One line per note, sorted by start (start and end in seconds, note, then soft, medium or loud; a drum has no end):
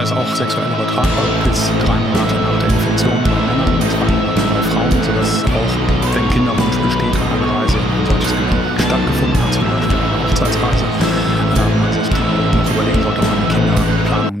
0.00 0.18 A2 medium
0.00 0.18 E3 medium
0.00 0.19 A3 medium
0.00 0.19 C#4 medium
0.00 0.17 E4 loud
0.00 0.71 E5 medium
0.19 0.46 A2 medium
0.19 0.47 E3 medium
0.19 0.46 A3 medium
0.19 0.46 C#4 medium
0.19 0.45 E4 medium
0.47 1.01 A2 medium
0.47 1.02 E3 medium
0.47 1.02 A3 medium
0.47 1.03 C#4 medium
0.47 1.03 E4 medium
0.75 1.58 E5 medium
1.03 1.94 A1 medium
1.03 2.13 A2 medium
1.03 2.13 E3 loud
1.03 1.33 A3 medium
1.03 1.32 C4 loud
1.03 1.31 E4 loud
1.03 1.30 A4 loud
1.03 kick loud
1.03 crash loud
1.03 crash medium
1.30 1.57 A3 medium
1.30 1.58 C4 medium
1.30 1.59 E4 medium
1.30 1.60 A4 medium
1.45 kick medium
1.58 2.14 A3 medium
1.58 2.14 C4 medium
1.58 2.14 E4 medium
1.58 2.16 A4 medium
1.58 2.13 D#5 loud
1.58 tambourine medium
1.58 crash medium
1.86 3.24 A2 medium
1.86 3.24 E3 medium
1.86 3.26 A3 medium
1.86 3.24 C4 medium
1.86 3.23 E4 medium
1.86 kick medium
2.13 2.37 A1 loud
2.13 2.97 A2 medium
2.13 2.97 E3 medium
2.13 2.68 A3 medium
2.13 2.69 C4 loud
2.13 2.70 E4 loud
2.13 2.71 A4 loud
2.13 2.71 E5 loud
2.13 snare loud
2.13 crash medium
2.42 3.10 A1 medium
2.68 3.25 A3 medium
2.68 3.25 C4 medium
2.68 3.26 E4 medium
2.68 3.27 A4 medium
2.68 2.96 G#5 loud
2.68 kick medium
2.68 tambourine medium
2.68 crash medium
2.96 3.25 F#5 medium
3.24 4.16 A1 medium
3.24 3.80 A2 medium
3.24 3.81 E3 medium
3.24 3.55 A3 loud
3.24 3.53 C4 loud
3.24 3.52 E4 medium
3.24 3.51 A4 loud
3.24 3.79 E5 loud
3.24 kick loud
3.24 crash medium
3.51 3.79 A3 medium
3.51 3.80 C4 medium
3.51 3.81 E4 medium
3.51 3.83 A4 medium
3.67 kick medium
3.79 4.37 A3 medium
3.79 4.36 C4 medium
3.79 4.37 E4 medium
3.79 4.38 A4 medium
3.79 4.06 D#5 loud
3.79 tambourine medium
3.79 crash medium
4.07 5.46 E3 medium
4.07 5.48 A3 medium
4.07 5.45 C4 medium
4.07 5.45 E4 medium
4.07 4.65 E5 loud
4.07 kick medium
4.11 5.46 A2 medium
4.35 4.58 A1 loud
4.35 5.19 A2 medium
4.35 5.19 E3 medium
4.35 4.91 A3 loud
4.35 4.91 C4 medium
4.35 4.92 E4 loud
4.35 4.94 A4 loud
4.35 snare loud
4.35 crash medium
4.63 5.31 A1 loud
4.63 5.21 F#5 loud
4.91 5.47 A3 medium
4.91 5.46 C4 medium
4.91 5.46 E4 loud
4.91 5.49 A4 loud
4.91 kick loud
4.91 tambourine medium
4.91 crash medium
5.19 5.47 E5 loud
5.19 snare soft
5.46 6.37 B1 loud
5.46 6.08 B2 loud
5.46 6.02 D#3 loud
5.46 5.77 F#3 loud
5.46 6.30 A3 loud
5.46 5.76 B3 loud
5.46 5.75 D#4 loud
5.46 6.29 F#4 loud
5.46 5.74 A4 loud
5.46 6.02 D#5 loud
5.46 kick loud
5.46 crash medium
5.74 6.02 F#3 medium
5.74 6.03 B3 medium
5.74 6.04 D#4 medium
5.74 6.05 A4 medium
5.89 kick medium
6.02 6.57 F#3 medium
6.02 6.58 B3 medium
6.02 6.59 D#4 medium
6.02 6.60 A4 medium
6.02 6.59 C#5 loud
6.02 tambourine loud
6.02 crash medium
6.29 7.66 B2 medium
6.29 7.66 D#3 medium
6.29 7.68 A3 medium
6.29 7.67 B3 medium
6.29 7.66 F#4 medium
6.29 kick medium
6.57 6.80 B1 loud
6.57 7.40 B2 medium
6.57 7.41 D#3 medium
6.57 7.11 F#3 medium
6.57 7.13 B3 loud
6.57 7.14 D#4 loud
6.57 7.15 A4 medium
6.57 7.15 B4 medium
6.57 snare loud
6.57 crash medium
6.85 7.52 B1 medium
7.12 7.68 F#3 medium
7.12 7.68 B3 medium
7.12 7.69 D#4 medium
7.12 7.70 A4 medium
7.12 7.38 D#5 loud
7.12 kick medium
7.12 tambourine medium
7.12 crash medium
7.41 7.69 C#5 loud
7.67 8.58 B1 loud
7.67 8.23 B2 medium
7.67 8.24 D#3 medium
7.67 7.98 F#3 loud
7.67 8.51 A3 medium
7.67 7.97 B3 loud
7.67 7.96 D#4 loud
7.67 8.49 F#4 loud
7.67 7.95 A4 loud
7.67 8.26 D#5 loud
7.67 kick medium
7.67 crash medium
7.96 8.22 F#3 medium
7.96 8.23 B3 medium
7.96 8.24 D#4 medium
7.96 8.26 A4 medium
8.10 kick medium
8.23 8.79 F#3 medium
8.23 8.80 B3 medium
8.23 8.80 D#4 medium
8.23 8.82 A4 medium
8.23 8.78 F#5 loud
8.23 tambourine loud
8.23 crash medium
8.51 9.89 B2 medium
8.51 9.88 D#3 medium
8.51 9.91 A3 medium
8.51 9.88 B3 medium
8.51 9.88 F#4 medium
8.51 kick medium
8.78 9.01 B1 loud
8.78 9.62 B2 medium
8.78 9.62 D#3 medium
8.78 9.32 F#3 medium
8.78 9.34 B3 medium
8.78 9.35 D#4 loud
8.78 9.37 A4 loud
8.78 9.37 A5 loud
8.78 snare loud
8.78 crash medium
9.07 9.31 C#2 medium
9.34 9.59 B1 medium
9.34 9.87 F#3 medium
9.34 9.88 B3 medium
9.34 9.89 D#4 medium
9.34 9.91 A4 medium
9.34 9.64 G#5 loud
9.34 kick loud
9.34 tambourine medium
9.34 crash medium
9.62 9.87 A1 medium
9.62 10.47 E5 loud
9.88 10.80 A1 loud
9.88 10.99 A2 medium
9.88 11.00 E3 medium
9.88 10.19 A3 loud
9.88 10.18 C4 medium
9.88 10.17 E4 loud
9.88 10.16 A4 loud
9.88 kick loud
9.88 crash medium
10.16 10.44 A3 medium
10.16 10.45 C4 medium
10.16 10.46 E4 medium
10.16 10.47 A4 medium
10.32 kick medium
10.44 11.01 A3 medium
10.44 11.01 C4 medium
10.44 11.01 E4 medium
10.44 11.02 A4 medium
10.44 11.01 D#5 loud
10.44 tambourine loud
10.44 crash medium
10.73 12.09 A2 medium
10.73 12.10 E3 medium
10.73 12.12 A3 medium
10.73 12.10 C4 medium
10.73 12.09 E4 medium
10.73 kick medium
10.99 11.22 A1 loud
10.99 11.83 A2 medium
10.99 11.83 E3 loud
10.99 11.55 A3 loud
10.99 11.55 C4 loud
10.99 11.56 E4 medium
10.99 11.58 A4 loud
10.99 11.58 E5 medium
10.99 snare loud
10.99 crash medium
11.27 11.95 A1 loud
11.55 12.11 A3 medium
11.55 12.11 C4 medium
11.55 12.12 E4 medium
11.55 12.13 A4 medium
11.55 11.84 G#5 loud
11.55 kick medium
11.55 tambourine medium
11.55 crash medium
11.84 12.12 F#5 loud
12.10 13.01 A1 medium
12.10 12.65 A2 loud
12.10 12.66 E3 medium
12.10 12.41 A3 loud
12.10 12.39 C4 medium
12.10 12.38 E4 loud
12.10 12.38 A4 loud
12.10 12.67 E5 loud
12.10 kick loud
12.10 crash medium
12.38 12.66 A3 medium
12.38 12.66 C4 medium
12.38 12.67 E4 medium
12.38 12.69 A4 medium
12.53 kick medium
12.66 13.21 A3 medium
12.66 13.22 C4 medium
12.66 13.22 E4 medium
12.66 13.23 A4 medium
12.66 12.92 D#5 loud
12.66 tambourine medium
12.66 crash medium
12.93 14.29 A2 medium
12.93 14.29 E3 medium
12.93 14.29 A3 medium
12.93 14.29 C4 medium
12.93 14.29 E4 medium
12.93 13.51 E5 loud
12.93 kick medium
13.21 13.44 A1 loud
13.21 14.04 A2 loud
13.21 14.04 E3 loud
13.21 13.74 A3 loud
13.21 13.76 C4 loud
13.21 13.77 E4 loud
13.21 13.78 A4 medium
13.21 snare loud
13.21 crash medium
13.49 14.16 A1 loud
13.49 14.06 F#5 loud
13.75 14.29 A3 medium
13.75 14.29 C4 medium
13.75 14.29 E4 medium
13.75 14.29 A4 loud
13.75 kick medium
13.75 tambourine loud
13.75 crash medium
14.06 14.29 E5 medium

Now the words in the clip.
ist auch sexuell übertragbar bis drei Monate nach der Infektion bei Männern und zwei Monate bei Frauen, sodass auch wenn Kinderwunsch besteht und eine Reise in ein solches Gebiet stattgefunden hat, zum Beispiel eine Hochzeitsreise, äh, man sich die noch überlegen sollte, ob man die Kinderplanung